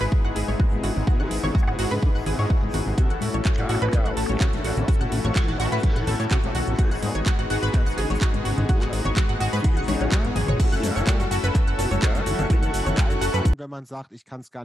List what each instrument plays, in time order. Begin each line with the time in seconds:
Already playing: supersaw synth G#2 G#3 B3 D#4 E4 G#4
0.01 analog synth bass G#1, synth pluck B4
0.12 kick
0.25 analog synth bass G#1, synth pluck F#5
0.36 analog synth bass G#1, synth pluck G#4, open hi-hat
0.48 analog synth bass G#1, synth pluck C#5, high conga
0.60 synth pluck F#4, kick
0.72 analog synth bass G#1, high conga
0.83 analog synth bass G#1, synth pluck F#4, open hi-hat
0.96 analog synth bass G#1, low conga
1.07 supersaw synth G#2 B3 D#4 E4 G#4, synth pluck F#4, kick
1.20 analog synth bass G#1, synth pluck F#5
1.31 analog synth bass G#1, open hi-hat
1.44 analog synth bass G#1, synth pluck C#5, low conga
1.55 synth pluck F#4, kick, high conga
1.67 analog synth bass G#1, synth pluck F#4
1.79 analog synth bass G#1, supersaw synth G#2 G#3 B3 D#4 E4 G#4, synth pluck F#4, open hi-hat
1.91 analog synth bass G#2, synth pluck B4
2.02 kick
2.15 analog synth bass G#1, synth pluck F#5
2.26 analog synth bass G#1, synth pluck G#4, open hi-hat, low conga
2.39 supersaw synth G#2 G#3 B3 D#4 E4 G#4, analog synth bass G#2, synth pluck C#5
2.50 synth pluck F#4, kick
2.63 analog synth bass G#1, high conga
2.74 analog synth bass G#1, synth pluck F#4, open hi-hat, low conga
2.87 analog synth bass G#1
2.98 supersaw synth A3 C#4 E4 F#4 A4, synth pluck F#4, kick, closed hi-hat
3.10 analog synth bass A1, synth pluck F#5, closed hi-hat
3.21 analog synth bass A2, open hi-hat, high conga
3.34 analog synth bass A1, synth pluck C#5, closed hi-hat
3.45 synth pluck F#4, kick, clap, closed hi-hat, high conga
3.58 analog synth bass A1, synth pluck F#4, closed hi-hat
3.69 analog synth bass A1, supersaw synth A2 A3 C#4 E4 F#4 A4, synth pluck F#4, open hi-hat
3.82 analog synth bass A1, synth pluck B4, closed hi-hat
3.93 kick, clap, closed hi-hat
4.06 analog synth bass A1, synth pluck F#5, closed hi-hat
4.17 analog synth bass A1, synth pluck A4, open hi-hat
4.29 analog synth bass A1, synth pluck C#5, closed hi-hat, high conga
4.41 synth pluck F#4, kick, clap, closed hi-hat
4.53 analog synth bass A1, closed hi-hat, high conga
4.64 analog synth bass A1, synth pluck F#4, open hi-hat
4.77 analog synth bass A1, closed hi-hat, low conga
4.88 supersaw synth A3 E4 A4, synth pluck F#4, kick, closed hi-hat
5.01 analog synth bass A1, synth pluck F#5, closed hi-hat
5.12 analog synth bass A1, open hi-hat
5.25 analog synth bass A1, synth pluck C#5, closed hi-hat, low conga
5.36 synth pluck F#4, kick, clap, closed hi-hat, high conga
5.48 analog synth bass A1, synth pluck F#4, closed hi-hat
5.60 analog synth bass A1, supersaw synth A2 A3 C#4 E4 F#4 A4, synth pluck F#4, open hi-hat
5.72 analog synth bass A2, synth pluck B4, closed hi-hat
5.83 kick, closed hi-hat
5.96 analog synth bass A1, synth pluck F#5, closed hi-hat
6.07 analog synth bass A1, synth pluck A4, open hi-hat, low conga
6.20 analog synth bass A2, synth pluck C#5, closed hi-hat
6.31 synth pluck F#4, kick, clap, closed hi-hat
6.43 analog synth bass A1, closed hi-hat, high conga
6.55 analog synth bass B1, synth pluck F#4, open hi-hat, low conga
6.67 analog synth bass A1, closed hi-hat
6.79 supersaw synth G#3 B3 D#4 F#4, synth pluck F#4, kick, closed hi-hat
6.91 analog synth bass G#1, synth pluck F#5, closed hi-hat
7.02 analog synth bass G#2, open hi-hat, high conga
7.15 analog synth bass G#1, synth pluck C#5, closed hi-hat
7.26 synth pluck F#4, kick, clap, closed hi-hat, high conga
7.39 analog synth bass G#1, synth pluck F#4, closed hi-hat
7.50 analog synth bass G#1, supersaw synth G#2 G#3 B3 D#4 F#4 G#4, synth pluck F#4, open hi-hat
7.63 analog synth bass G#1, synth pluck B4, closed hi-hat
7.74 kick, clap, closed hi-hat
7.86 analog synth bass G#1, synth pluck F#5, closed hi-hat
7.98 analog synth bass G#1, synth pluck G#4, open hi-hat
8.10 analog synth bass G#1, synth pluck C#5, closed hi-hat, high conga
8.21 synth pluck F#4, kick, clap, closed hi-hat
8.34 analog synth bass G#1, closed hi-hat, high conga
8.45 analog synth bass G#1, synth pluck F#4, open hi-hat
8.58 analog synth bass G#1, closed hi-hat, low conga
8.69 synth pluck F#4, kick, closed hi-hat
8.81 analog synth bass G#1, synth pluck F#5, clap, closed hi-hat
8.93 analog synth bass G#1, open hi-hat
9.05 analog synth bass G#1, synth pluck C#5, closed hi-hat, low conga
9.16 synth pluck F#4, kick, clap, closed hi-hat, high conga
9.29 analog synth bass G#1, synth pluck F#4, closed hi-hat
9.40 analog synth bass G#1, supersaw synth G#2 G#3 B3 D#4 F#4 G#4, synth pluck F#4, open hi-hat
9.53 analog synth bass G#2, synth pluck B4, closed hi-hat
9.64 kick, closed hi-hat
9.77 analog synth bass A1, synth pluck F#5, closed hi-hat
9.88 analog synth bass A1, synth pluck C#5, open hi-hat, high conga, low conga
10.01 analog synth bass A1, synth pluck C#4, closed hi-hat
10.12 synth pluck F#4, kick, clap, closed hi-hat
10.25 analog synth bass G#1, closed hi-hat, high conga
10.35 analog synth bass G#1, synth pluck G#4, open hi-hat, high tom, low conga
10.48 analog synth bass G#1, synth pluck C#5, closed hi-hat, mid tom
10.60 supersaw synth A3 C#4 E4 F#4 A4, synth pluck F#4, analog synth pad A4 F#5 C#6 E6, kick, closed hi-hat, crash, cabasa
10.72 analog synth bass F#1, synth pluck F#5, closed hi-hat, cabasa
10.83 analog synth bass F#2, open hi-hat, high conga, cabasa
10.96 analog synth bass F#1, synth pluck C#5, closed hi-hat, cabasa
11.07 synth pluck F#4, kick, clap, closed hi-hat, high conga, cabasa
11.20 analog synth bass F#1, synth pluck F#4, closed hi-hat, cabasa
11.31 analog synth bass F#1, supersaw synth A3 C#4 E4 F#4 A4, synth pluck F#4, open hi-hat, cabasa
11.44 analog synth bass F#1, synth pluck B4, closed hi-hat, cabasa
11.55 kick, clap, closed hi-hat, cabasa
11.67 analog synth bass F#1, synth pluck F#5, closed hi-hat
11.79 analog synth bass F#1, synth pluck A4, open hi-hat, cabasa
11.91 analog synth bass F#1, synth pluck C#5, closed hi-hat, high conga, cabasa
12.02 synth pluck F#4, kick, clap, closed hi-hat, cabasa
12.15 analog synth bass F#1, closed hi-hat, high conga, cabasa
12.26 analog synth bass F#1, synth pluck F#4, open hi-hat, cabasa
12.39 analog synth bass F#1, closed hi-hat, low conga, cabasa
12.50 supersaw synth A3 C#4 E4 F#4 A4, synth pluck F#4, analog synth pad F#6, kick, closed hi-hat, cabasa
12.62 analog synth bass F#1, synth pluck F#5, closed hi-hat, cabasa
12.74 analog synth bass F#1, open hi-hat, cabasa
12.86 analog synth bass F#1, synth pluck C#5, closed hi-hat, low conga, cabasa
12.98 synth pluck F#4, kick, clap, closed hi-hat, high conga, cabasa
13.10 analog synth bass F#1, synth pluck F#4, closed hi-hat, cabasa
13.21 analog synth bass F#1, supersaw synth A3 C#4 E4 F#4 A4, synth pluck F#4, open hi-hat, cabasa
13.34 analog synth bass F#2, synth pluck B4, closed hi-hat, cabasa
13.45 kick, closed hi-hat, cabasa